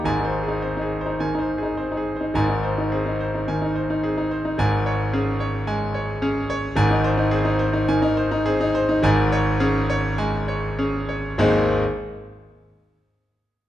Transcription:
0.04 G#1 G#2 G#5
0.20 D#4
0.25 C5
0.43 G#4
0.48 D#4
0.62 C4 C5
0.77 D#4
0.82 G#4
1.01 C5
1.06 D#4
1.20 D#3 G#5
1.35 D#4
1.39 C5
1.58 G#4
1.63 D#4
1.77 C4 C5
1.92 D#4
1.97 G#4
2.16 C5
2.21 D#4
2.34 G#1 G#2 G#5
2.49 D#4
2.63 C5
2.78 D#4
2.92 C4 G#4
3.06 D#4
3.20 C5
3.35 D#4
3.48 D#3 G#5
3.62 D#4
3.76 C5
3.90 D#4
4.03 C4 G#4
4.18 D#4
4.31 C5
4.45 D#4
4.58 G#1 G#2 G#5
4.86 C#5
5.13 C#4 G#4
5.40 C#5
5.67 G#3 G#5
5.94 C#5
6.22 C#4 G#4
6.50 C#5
6.76 G#1 G#2 G#5
6.90 D#4
7.04 C5
7.17 D#4
7.31 C4 G#4
7.45 D#4
7.59 C5
7.73 D#4
7.88 D#3 G#5
8.02 D#4
8.17 C5
8.31 D#4
8.46 C4 G#4
8.61 D#4
8.75 C5
8.89 D#4
9.03 G#1 G#2 G#5
9.32 C#5
9.60 C#4 G#4
9.90 C#5
10.18 G#3 G#5
10.48 C#5
10.79 C#4 G#4
11.09 C#5
11.38 G#1 D#2 G#3 C4 D#4 G#4

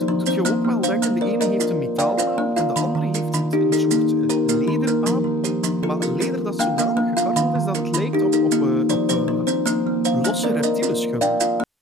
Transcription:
Already playing: F3 C5 D5
0.08 F3
0.26 C4 C5, maracas
0.45 A#3 C5, maracas
0.65 A#3
0.83 C5 F5, maracas
1.02 A#3, maracas
1.21 A#4 D5
1.41 A#4 D#5, maracas
1.60 F4 A#4, maracas
1.98 D5 F5 G5, maracas
2.18 F4 F5, maracas
2.38 A#3
2.56 F4 F5, maracas
2.76 D#3, maracas
2.95 D#3
3.15 F4 A#4, maracas
3.34 D#3, maracas
3.53 D#4 G4
3.72 D#4 A4, maracas
3.91 A#3 D#4, maracas
4.29 G4 A#4 C5, maracas
4.49 A#3 A#4, maracas
4.68 D#3
4.87 A#3 A#4, maracas
5.06 F3 A#4, maracas
5.24 F3
5.44 G4 C5, maracas
5.64 F3, maracas
5.83 F4 A4
6.02 F4 A#4, maracas
6.20 C4 A#4, maracas
6.59 A#3 F5 G5, maracas
6.78 A#3 F5, maracas
6.97 A#3
7.17 F4 F5, maracas
7.36 D#3 F5, maracas
7.55 D#3
7.75 F4 A#4, maracas
7.94 D#3, maracas
8.13 D#4 G4
8.33 D#4 A4, maracas
8.52 A#3 F4, maracas
8.89 F3 C5 D5, maracas
9.09 F3 C5, maracas
9.28 F3
9.47 C4 C5, maracas
9.66 A#3 C5, maracas
9.87 A#3
10.05 C5 F5, maracas
10.24 A#3, maracas
10.43 A#4 D5
10.63 A#4 D#5, maracas
10.82 F4 A#4, maracas
11.21 D5 F5 G5, maracas
11.40 F4 F5, maracas
11.60 A#3

